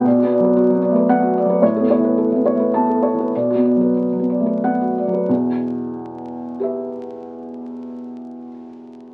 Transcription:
<<
  \new Staff \with { instrumentName = "Felt piano" } { \time 3/4 \key e \dorian \tempo 4 = 94 << { r2 fis''8 r8 | r2 a''8 r8 | r2 fis''8 r8 | r2 <g' b' e''>4~ |
<g' b' e''>2. | } \\ { d''16 fis'16 d''16 b'16 fis'16 fis16 d''16 b'8 fis'16 d''16 b'16 | cis''16 a'16 cis''16 b'16 a'16 e16 cis''16 b'8 a'16 cis''16 b'16 | d''16 fis'16 d''16 b'16 fis'16 fis16 d''16 b'8 fis'16 d''16 b'16 | r2. |
r2. | } >> }
  \new Staff \with { instrumentName = "Felt piano" } { \time 3/4 \key e \dorian \tuplet 3/2 { b,8 b8 fis8~ fis8 b8 a8 b4 fis8 } | \tuplet 3/2 { a,8 b8 e8~ e8 b8 a8 b4 e8 } | \tuplet 3/2 { b,8 b8 fis8~ fis8 b8 a8 b4 fis8 } | <e, b,>2.~ |
<e, b,>2. | }
>>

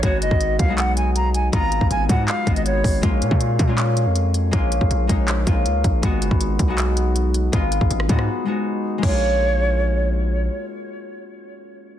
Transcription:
<<
  \new Staff \with { instrumentName = "Flute" } { \time 4/4 \key bes \phrygian \tempo 4 = 160 des''8 ees''4 f''8 ges''8 aes''8 bes''8 aes''8 | bes''4 aes''8 ges''8 f''8. ees''16 des''4 | r1 | r1 |
r1 | r1 | des''2. r4 | r1 | }
  \new Staff \with { instrumentName = "Harp" } { \time 4/4 \key bes \phrygian <aes ces' ees' ges'>4. r16 <aes ces' ees' ges'>4.~ <aes ces' ees' ges'>16 r8 | <aes ces' ees' f'>4~ <aes ces' ees' f'>16 r16 <aes ces' ees' ges'>4 <aes ces' ees' ges'>4~ <aes ces' ees' ges'>16 r16 | <aes bes des' f'>4. r16 <aes bes des' f'>4.~ <aes bes des' f'>16 r8 | <aes bes des' f'>4~ <aes bes des' f'>16 r16 <aes bes des' ees'>4 <aes bes des' f'>4~ <aes bes des' f'>16 r16 |
<aes ces' ees' ges'>4. r16 <aes ces' ees' ges'>4.~ <aes ces' ees' ges'>16 r8 | <aes ces' ees' f'>4~ <aes ces' ees' f'>16 r16 <aes ces' ees' ges'>4 <aes ces' ees' ges'>4~ <aes ces' ees' ges'>16 r16 | <aes bes des' f'>1~ | <aes bes des' f'>1 | }
  \new Staff \with { instrumentName = "808-style bass" } { \clef bass \time 4/4 \key bes \phrygian aes,,8 ges,,16 aes,,8. ces,2~ ces,8 | aes,,8. aes,,16 aes,,8 aes,8 r8 aes,,4 aes,,8 | bes,,8 bes,16 bes,8. bes,4~ bes,16 f,4~ f,16 | bes,,8. bes,,16 bes,,8 bes,,4 bes,,8 des,8 bes,,8 |
aes,,8 ges,,16 aes,,8. ces,2~ ces,8 | aes,,8. aes,,16 aes,,8 aes,8 r2 | bes,,1 | r1 | }
  \new DrumStaff \with { instrumentName = "Drums" } \drummode { \time 4/4 <hh bd>8 hh16 bd16 hh8 <hh bd>8 <hc hh>8 hh8 hh8 hh8 | <hh bd>8 hh16 bd16 hh8 <hh bd>8 <hc hh>8 <hh bd>16 hh16 hh8 <hho bd>8 | <hh bd>8 hh16 bd16 hh8 <hh bd>8 <hc hh>8 hh8 hh8 hh8 | <hh bd>8 hh16 bd16 hh8 <hh bd>8 <hc hh>8 <hh bd>8 hh8 <hh bd>8 |
<hh bd>8 hh16 bd16 hh8 <hh bd>8 <hc hh>8 hh8 hh8 hh8 | <hh bd>8 hh16 bd16 hh16 ss16 <hh bd>16 ss16 r4 r4 | <cymc bd>4 r4 r4 r4 | r4 r4 r4 r4 | }
>>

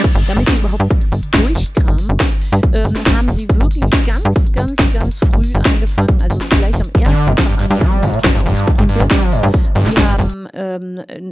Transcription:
<<
  \new Staff \with { instrumentName = "Acid bass" } { \clef bass \time 4/4 \key g \minor \tempo 4 = 139 r1 | r1 | r1 | r1 |
g,16 d8 bes,16 f16 g,16 g,16 g,16 g8 g,16 bes,16 f16 g,16 g,8 | g16 g,16 g,16 d16 g16 f16 g,16 bes,16 r8 g,16 d16 g16 g,16 g,16 r16 | }
  \new Staff \with { instrumentName = "Analog synth bass" } { \clef bass \time 4/4 \key g \minor r16 g,,16 r16 g,,16 r8. g,16 r8 g,,16 r16 g,,16 r16 f,,16 r16 | r16 g,,16 r16 g,,16 r8. g,16 r8 g,,16 r16 g,,16 r16 f,,16 r16 | r16 g,,16 r16 g,,16 r8. g,16 r8 g,,16 r16 g,,16 r16 f,,16 r16 | r16 g,,16 r16 g,,16 r8. g,16 r8 g,,16 r16 g,,16 r16 f,,16 r16 |
r16 g,,16 r16 g,,16 r8. g,16 r8 g,,16 r16 g,,16 r16 f,,16 r16 | r16 g,,16 r16 g,,16 r8. g,16 r8 g,,16 r16 g,,16 r16 f,,16 r16 | }
  \new DrumStaff \with { instrumentName = "Drums" } \drummode { \time 4/4 <cymc hh bd>16 hh16 hho16 hh16 <hh bd sn>16 hh16 hho16 hh16 <hh bd>16 hh16 hho16 hh16 <hh bd sn>16 hh16 hho16 hh16 | <hh bd>16 hh16 hho16 hh16 <hh bd sn>16 hh16 hho16 hh16 <hh bd>16 hh16 hho16 <hh sn>16 <hh bd sn>16 hh16 hho16 hh16 | <hh bd>16 hh16 hho16 hh16 <hh bd sn>16 hh16 hho16 hh16 <hh bd>16 hh16 hho16 hh16 <hh bd sn>16 hh16 hho16 hh16 | <hh bd>16 hh16 hho16 hh16 <hh bd sn>16 hh16 hho16 hh16 <hh bd>16 hh16 hho16 <hh sn>16 <hh bd sn>16 hh16 hho16 hh16 |
<hh bd>16 hh16 hho16 hh16 <hh bd sn>16 hh16 hho16 hh16 <hh bd>16 hh16 hho16 hh16 <hh bd sn>16 hh16 hho16 hh16 | <hh bd>16 hh16 hho16 hh16 <hh bd sn>16 hh16 hho16 hh16 <hh bd>16 hh16 hho16 <hh sn>16 <hh bd sn>16 hh16 hho16 hh16 | }
>>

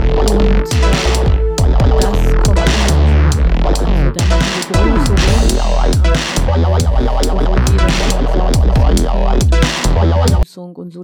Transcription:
<<
  \new Staff \with { instrumentName = "Supersaw synth" } { \time 4/4 \key e \minor \tempo 4 = 138 r4. r16 <e' b' e''>16 r2 | r4. r16 <e' b' e''>16 r2 | r4. r16 <e' b' e''>16 r8. <e' b' e''>4~ <e' b' e''>16 | r4. r16 <e' b' e''>16 r2 |
r4. r16 <e' b' e''>16 r2 | r4. r16 <e' b' e''>16 r2 | }
  \new Staff \with { instrumentName = "Analog synth pad" } { \time 4/4 \key e \minor <e e' g' a'>1~ | <e e' g' a'>1~ | <e e' g' a'>1 | r1 |
r1 | r1 | }
  \new Staff \with { instrumentName = "Detuned saw bass" } { \clef bass \time 4/4 \key e \minor e,,16 r8 fis,,8 r4. g,,16 r4 | r8. e,,4 r8. d,8 d,8. e,,16~ | e,,16 r8 fis,,8 r2 e,,8. | r2 r8 e,,16 r4 r16 |
r4 r16 b,,8 e,,8 r4. r16 | r2 r8 e,,16 r4 r16 | }
  \new Staff \with { instrumentName = "Wobble bass" } { \clef bass \time 4/4 \key e \minor r16 g,,8 r4. b,,8 r8. e,,8 | e,,8. r4 b,,8. r4. | r16 g,,8 r2 e,,8 r8. | e,,4. r4 r16 e,4 e,,16~ |
e,,8. e,,8 r4 e,,4.~ e,,16 | e,,4. r4 r16 e,4 e,,16 | }
  \new DrumStaff \with { instrumentName = "Drums" } \drummode { \time 4/4 r8 hh8 r8 <hh bd sn>8 sn8 hh16 bd16 r8 <hh bd>8 | bd8 hh8 r8 <hh bd>8 sn8 hh8 r8 <hh bd>8 | r8 hh8 r8 <hh bd sn>8 sn8 hh16 <hh bd>16 tommh16 tommh16 <hh bd>16 sn16 | <cymc bd>8 hh8 r8 <hh bd>8 sn8 hh8 r8 <hh bd>8 |
r8 hh8 r8 <hh bd>8 sn8 hh8 r8 <hh bd>8 | bd8 hh8 r8 <hh bd>8 sn8 hh8 r8 <hh bd>8 | }
>>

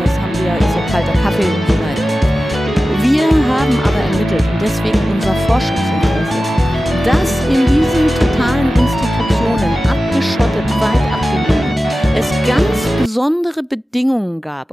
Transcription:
<<
  \new Staff \with { instrumentName = "Lead electric guitar" } { \time 4/4 \key a \major \tempo 4 = 110 r4 gis''16 fis''16 e''16 cis''16 b'8 a'8 r8 cis''8~ | cis''8 b'16 gis'8 fis'8 gis'8. a'4 r8 | r4. e''8 g''4. a''16 a''16~ | a''16 e''16 d''4 b'2 r8 |
b''16 ais''16 a''16 b''16 ais''16 a''16 gis''16 fis''16 e''8 r4 b''8 | gis''16 b''16 gis''16 fis''16 e''16 fis''16 e''16 d''16 cis''16 d''16 cis''16 b'16 gis'16 a'16 gis'16 r16 | }
  \new Staff \with { instrumentName = "Upright piano" } { \time 4/4 \key a \major <e' a' cis''>4 <e' a' b'>4 <e' a' cis''>4 <e' a' b'>4 | <fis' a' d''>4 <fis' a' d''>4 <fis' a' d''>4 <fis' a' d''>8 <e' a' cis''>8~ | <e' a' cis''>8 r8 <e' a' cis''>4 <e' a' b'>4 <e' a' cis''>4 | <e' fis' b'>4 <e' fis' b'>4 <e' fis' b'>4 <e' fis' b'>4 |
<e' a' cis''>4 <e' a' cis''>4 <e' a' cis''>4 <e' a' cis''>4 | <fis' a' d''>4 <fis' a' d''>4 <fis' a' d''>4 <fis' a' d''>8 <e' a' cis''>8 | }
  \new Staff \with { instrumentName = "Overdriven electric guitar" } { \time 4/4 \key a \major <a, e a cis' a'>16 <a cis' a'>16 <e a cis' a'>8 <a, e a cis' a'>16 <a cis' a'>8 <a cis' a'>8 <a cis' a'>16 <e a cis' a'>8 <a, e a cis' a'>16 <a cis' a'>8 <a cis' a'>16 | <d a d' fis'>16 <a d' fis'>16 <d a d' fis'>8 <d a d' fis'>16 <a d' fis'>8 <a d' fis'>8 <a d' fis'>16 <d a d' fis'>8 <d a d' fis'>16 <a d' fis'>16 <a, e a cis' e'>16 <a cis' e'>16 | <a, e a cis' e'>16 <a cis' e'>16 <e a cis' e'>8 <a, e a cis' e'>16 <a cis' e'>8 <a cis' e'>8 <a cis' e'>16 <e a cis' e'>8 <a, e a cis' e'>16 <a cis' e'>8 <a cis' e'>16 | <e, b, e b e' fis'>16 <e b e' fis'>16 <e b e' fis'>8 <e, b, e b e' fis'>16 <e b e' fis'>8 <e b e' fis'>8 <e b e' fis'>16 <e b e' fis'>8 <e, b, e b e' fis'>16 <e b e' fis'>8 <e b e' fis'>16 |
<a, e a cis' e'>16 <a cis' e'>16 <e a cis' e'>8 <a, e a cis' e'>16 <a cis' e'>8 <a cis' e'>8 <a cis' e'>16 <e a cis' e'>8 <a, e a cis' e'>16 <a cis' e'>8 <a cis' e'>16 | <d a d' fis'>16 <a d' fis'>16 <d a d' fis'>8 <d a d' fis'>16 <a d' fis'>8 <a d' fis'>8 <a d' fis'>16 <d a d' fis'>8 <d a d' fis'>16 <a d' fis'>16 <a, e a cis' e'>16 <a cis' e'>16 | }
  \new Staff \with { instrumentName = "Fingered electric bass" } { \clef bass \time 4/4 \key a \major a,,8 a,,8 a,,8 fis,,8 a,,8 fis,8 a,,8 a,8 | d,8 d,8 d,4 d,8 d,8 gis,,8 a,,8 | a,,8 a,,8 a,,8 fis,,8 a,,8 fis,8 a,,8 a,8 | e,,8 e,,8 e,,4 e,,8 e,,8 e,,8 e,,8 |
a,,8 a,,8 a,,8 fis,,8 a,,8 fis,8 a,,8 cis,8 | d,8 d,8 d,4 d,8 d,8 b,,8 a,,8 | }
  \new DrumStaff \with { instrumentName = "Drums" } \drummode { \time 4/4 <hh bd>8 hh8 <hh bd sn>8 hh8 <hh bd>16 sn16 hh8 <hh bd sn>8 hh16 hh16 | <hh bd>8 hh8 <hh bd sn>8 hh16 hh16 <hh bd>8 hh16 hh16 <hh bd sn>8 hh8 | <hh bd>8 hh8 <hh bd sn>8 hh8 <hh bd>8 hh8 <hh bd sn>8 hh16 hh16 | <hh bd>8 hh8 <hh bd sn>8 hh16 hh16 <hh bd>16 sn16 hh16 hh16 <hh bd sn>8 hh8 |
<hh bd>8 hh8 <hh bd sn>8 hh8 <hh bd>8 hh8 <hh bd sn>8 hh16 hh16 | <hh bd>8 hh8 <hh bd sn>8 hh16 hh16 <hh bd>8 hh16 hh16 <hh bd sn>8 hh8 | }
>>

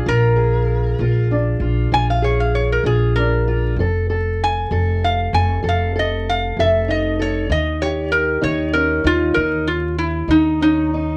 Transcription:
<<
  \new Staff \with { instrumentName = "Resonator guitar played with a steel bar" } { \time 12/8 \key f \dorian \tempo 4. = 64 bes'2 r4 aes''16 f''16 des''16 f''16 des''16 bes'16 aes'8 bes'4 | r4 aes''4 f''8 aes''8 f''8 ees''8 f''8 e''8 ees''8 des''8 | ees''8 des''8 bes'8 des''8 bes'8 f'8 bes'8 f'8 e'8 ees'8 ees'4 | }
  \new Staff \with { instrumentName = "Steel-string acoustic guitar" } { \time 12/8 \key f \dorian << { f'8 aes'4 f'8 d'8 f'8 f'8 aes'4 f'8 d'8 f'8 | a'8 a'4 a'4 a'8 a'8 a'4 a'8 ees'8 a'8 | ees'8 g'4 ees'8 des'8 ees'8 ees'8 r4 ees'8 des'8 ees'8 | } \\ { bes,4 r8 bes,4 r8 bes,4 r8 bes,4 r8 | f4 r8 f4 r8 f4 r8 f4 r8 | ees4 r8 ees4 r8 ees4 r8 ees4 r8 | } >> }
  \new Staff \with { instrumentName = "Upright bass" } { \clef bass \time 12/8 \key f \dorian bes,,4. bes,,4 bes,,8 bes,,4. bes,,4. | f,,4. f,,4 f,,8 f,,4. f,,4. | ees,4. ees,4 ees,8 ees,4. ees,4. | }
>>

